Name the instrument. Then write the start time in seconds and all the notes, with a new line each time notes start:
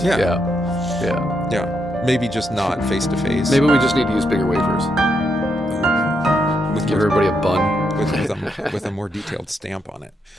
grand piano
Already playing: A#1 C5 F5 C6
0.04 F5
0.25 F2 D5
0.47 C5
0.68 F5
0.90 D5
1.10 D3 C4 C6
1.30 F5
1.52 C5
1.74 F5
1.94 D5
2.14 C5
2.36 F5
2.58 D5
2.79 C2
3.02 D#3
3.24 A#3
3.46 D#4
3.68 C5 F5 C6 F6
3.92 D#4
4.14 A#3
4.35 D#3
4.55 G2 D#5 A#5 D#6
4.78 D#3
4.97 A#3 G5 D6 G6
5.20 D#4
5.42 C5
5.63 D#4
5.83 A#3 F5 C6 F6
6.06 D#3
6.25 G#1 D#5 A#5 D#6
6.48 D#3
6.69 G#3
6.91 D4
7.10 G4 D5 G#5 D6
7.34 D4
7.56 G#3 C5 G5 C6
7.79 D#3
8.00 D#2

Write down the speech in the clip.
Yeah. Yeah. Yeah. Yeah, maybe just not face to face. Maybe we just need to use bigger wafers. Ooh, with Give more, everybody a bun. With with a, with a more detailed stamp on it.